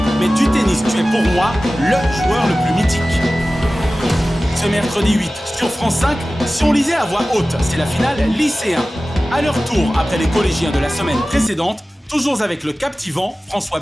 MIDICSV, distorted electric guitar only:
0, 0, Header, 1, 2, 480
1, 0, Start_track
1, 0, Tempo, 395257
1, 1518, Time_signature, 4, 2, 24, 8
1, 13927, End_track
2, 0, Start_track
2, 0, Title_t, "Distorted electric guitar"
2, 0, Program_c, 0, 30
2, 0, Note_on_c, 0, 50, 96
2, 0, Note_on_c, 0, 57, 96
2, 0, Note_on_c, 0, 62, 93
2, 749, Note_off_c, 0, 62, 0
2, 763, Note_on_c, 0, 62, 84
2, 767, Note_off_c, 0, 50, 0
2, 774, Note_off_c, 0, 57, 0
2, 789, Note_on_c, 0, 57, 84
2, 813, Note_on_c, 0, 50, 76
2, 982, Note_off_c, 0, 50, 0
2, 997, Note_on_c, 0, 50, 81
2, 1006, Note_off_c, 0, 62, 0
2, 1014, Note_off_c, 0, 57, 0
2, 1028, Note_on_c, 0, 57, 85
2, 1047, Note_on_c, 0, 62, 84
2, 1484, Note_off_c, 0, 50, 0
2, 1484, Note_on_c, 0, 40, 99
2, 1500, Note_off_c, 0, 57, 0
2, 1509, Note_off_c, 0, 62, 0
2, 1514, Note_on_c, 0, 47, 89
2, 1535, Note_on_c, 0, 52, 99
2, 2696, Note_off_c, 0, 52, 0
2, 2701, Note_on_c, 0, 52, 89
2, 2705, Note_off_c, 0, 47, 0
2, 2725, Note_on_c, 0, 47, 73
2, 2745, Note_off_c, 0, 40, 0
2, 2750, Note_on_c, 0, 40, 76
2, 2931, Note_off_c, 0, 40, 0
2, 2936, Note_on_c, 0, 40, 74
2, 2947, Note_off_c, 0, 47, 0
2, 2962, Note_on_c, 0, 47, 90
2, 2983, Note_off_c, 0, 52, 0
2, 2988, Note_on_c, 0, 52, 87
2, 3411, Note_off_c, 0, 40, 0
2, 3416, Note_on_c, 0, 40, 91
2, 3429, Note_off_c, 0, 47, 0
2, 3445, Note_on_c, 0, 47, 104
2, 3462, Note_off_c, 0, 52, 0
2, 3467, Note_on_c, 0, 52, 102
2, 4597, Note_off_c, 0, 52, 0
2, 4611, Note_on_c, 0, 52, 97
2, 4619, Note_off_c, 0, 40, 0
2, 4631, Note_off_c, 0, 47, 0
2, 4646, Note_on_c, 0, 47, 80
2, 4669, Note_on_c, 0, 40, 74
2, 4842, Note_off_c, 0, 40, 0
2, 4856, Note_off_c, 0, 52, 0
2, 4856, Note_on_c, 0, 40, 80
2, 4873, Note_off_c, 0, 47, 0
2, 4887, Note_on_c, 0, 47, 84
2, 4907, Note_on_c, 0, 52, 88
2, 5339, Note_off_c, 0, 40, 0
2, 5346, Note_off_c, 0, 47, 0
2, 5351, Note_off_c, 0, 52, 0
2, 5354, Note_on_c, 0, 40, 93
2, 5361, Note_on_c, 0, 47, 90
2, 5366, Note_on_c, 0, 52, 95
2, 5708, Note_off_c, 0, 40, 0
2, 5715, Note_off_c, 0, 47, 0
2, 5721, Note_off_c, 0, 52, 0
2, 5723, Note_on_c, 0, 40, 60
2, 5729, Note_on_c, 0, 47, 72
2, 5919, Note_off_c, 0, 40, 0
2, 5922, Note_off_c, 0, 47, 0
2, 6071, Note_on_c, 0, 50, 91
2, 6087, Note_on_c, 0, 57, 96
2, 6194, Note_off_c, 0, 50, 0
2, 6202, Note_off_c, 0, 57, 0
2, 7052, Note_on_c, 0, 40, 65
2, 7056, Note_on_c, 0, 47, 72
2, 7245, Note_off_c, 0, 40, 0
2, 7246, Note_off_c, 0, 47, 0
2, 7277, Note_on_c, 0, 40, 92
2, 7292, Note_on_c, 0, 47, 103
2, 7304, Note_on_c, 0, 52, 112
2, 7634, Note_off_c, 0, 40, 0
2, 7641, Note_off_c, 0, 47, 0
2, 7649, Note_on_c, 0, 40, 66
2, 7652, Note_off_c, 0, 52, 0
2, 7656, Note_on_c, 0, 47, 67
2, 7843, Note_off_c, 0, 40, 0
2, 7847, Note_off_c, 0, 47, 0
2, 8003, Note_on_c, 0, 50, 81
2, 8016, Note_on_c, 0, 57, 103
2, 8121, Note_off_c, 0, 50, 0
2, 8128, Note_off_c, 0, 57, 0
2, 8972, Note_on_c, 0, 40, 64
2, 8979, Note_on_c, 0, 47, 72
2, 9164, Note_off_c, 0, 40, 0
2, 9167, Note_off_c, 0, 47, 0
2, 9203, Note_on_c, 0, 40, 85
2, 9210, Note_on_c, 0, 47, 91
2, 9219, Note_on_c, 0, 52, 111
2, 9556, Note_off_c, 0, 40, 0
2, 9563, Note_off_c, 0, 47, 0
2, 9568, Note_off_c, 0, 52, 0
2, 9571, Note_on_c, 0, 40, 74
2, 9578, Note_on_c, 0, 47, 62
2, 9763, Note_off_c, 0, 40, 0
2, 9766, Note_off_c, 0, 47, 0
2, 9909, Note_on_c, 0, 50, 88
2, 9918, Note_on_c, 0, 57, 95
2, 10032, Note_off_c, 0, 50, 0
2, 10037, Note_off_c, 0, 57, 0
2, 10876, Note_on_c, 0, 40, 67
2, 10878, Note_on_c, 0, 47, 71
2, 11073, Note_off_c, 0, 40, 0
2, 11074, Note_off_c, 0, 47, 0
2, 11111, Note_on_c, 0, 40, 103
2, 11127, Note_on_c, 0, 47, 106
2, 11130, Note_on_c, 0, 52, 102
2, 11470, Note_off_c, 0, 40, 0
2, 11478, Note_off_c, 0, 47, 0
2, 11479, Note_off_c, 0, 52, 0
2, 11483, Note_on_c, 0, 40, 67
2, 11491, Note_on_c, 0, 47, 73
2, 11675, Note_off_c, 0, 40, 0
2, 11679, Note_off_c, 0, 47, 0
2, 11828, Note_on_c, 0, 50, 89
2, 11839, Note_on_c, 0, 57, 94
2, 11948, Note_off_c, 0, 50, 0
2, 11954, Note_off_c, 0, 57, 0
2, 12065, Note_on_c, 0, 47, 97
2, 12076, Note_on_c, 0, 54, 103
2, 12082, Note_on_c, 0, 59, 115
2, 12302, Note_off_c, 0, 47, 0
2, 12307, Note_on_c, 0, 50, 83
2, 12311, Note_off_c, 0, 54, 0
2, 12314, Note_off_c, 0, 59, 0
2, 12323, Note_on_c, 0, 57, 103
2, 12415, Note_off_c, 0, 50, 0
2, 12419, Note_on_c, 0, 45, 78
2, 12423, Note_off_c, 0, 57, 0
2, 12428, Note_on_c, 0, 52, 89
2, 12440, Note_on_c, 0, 57, 85
2, 12656, Note_on_c, 0, 43, 91
2, 12662, Note_off_c, 0, 45, 0
2, 12666, Note_off_c, 0, 52, 0
2, 12672, Note_off_c, 0, 57, 0
2, 12676, Note_on_c, 0, 50, 106
2, 12772, Note_off_c, 0, 43, 0
2, 12777, Note_on_c, 0, 40, 92
2, 12788, Note_off_c, 0, 50, 0
2, 12792, Note_on_c, 0, 47, 107
2, 12899, Note_off_c, 0, 47, 0
2, 12900, Note_off_c, 0, 40, 0
2, 12904, Note_on_c, 0, 50, 93
2, 12917, Note_on_c, 0, 57, 94
2, 13009, Note_on_c, 0, 40, 81
2, 13016, Note_off_c, 0, 50, 0
2, 13021, Note_off_c, 0, 57, 0
2, 13021, Note_on_c, 0, 47, 92
2, 13026, Note_on_c, 0, 52, 110
2, 13375, Note_off_c, 0, 40, 0
2, 13381, Note_off_c, 0, 47, 0
2, 13383, Note_off_c, 0, 52, 0
2, 13388, Note_on_c, 0, 40, 61
2, 13394, Note_on_c, 0, 47, 68
2, 13584, Note_off_c, 0, 40, 0
2, 13587, Note_off_c, 0, 47, 0
2, 13749, Note_on_c, 0, 50, 82
2, 13761, Note_on_c, 0, 57, 92
2, 13864, Note_off_c, 0, 50, 0
2, 13871, Note_off_c, 0, 57, 0
2, 13927, End_track
0, 0, End_of_file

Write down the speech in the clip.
mais du tennis tu es pour moi le joueur le plus mythique. Ce mercredi 8 sur France 5, si on lisait à voix haute, c'est la finale lycéen. À leur tour, après les collégiens de la semaine précédente, toujours avec le captivant François